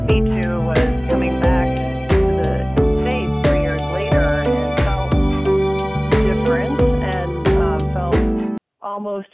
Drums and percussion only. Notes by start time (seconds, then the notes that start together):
0.09 kick, closed hi-hat
0.43 closed hi-hat
0.76 kick, snare, closed hi-hat
1.10 closed hi-hat
1.44 kick, closed hi-hat
1.77 closed hi-hat
2.10 kick, snare, closed hi-hat
2.44 closed hi-hat
2.78 kick, closed hi-hat
3.11 closed hi-hat
3.44 kick, snare, closed hi-hat
3.79 closed hi-hat
4.12 kick, closed hi-hat
4.45 closed hi-hat
4.78 kick, snare, closed hi-hat
5.12 kick, closed hi-hat
5.45 closed hi-hat
5.79 closed hi-hat
6.12 kick, snare, closed hi-hat
6.46 closed hi-hat
6.79 kick, closed hi-hat
7.13 closed hi-hat
7.46 kick, snare, closed hi-hat
7.79 closed hi-hat
8.13 kick, snare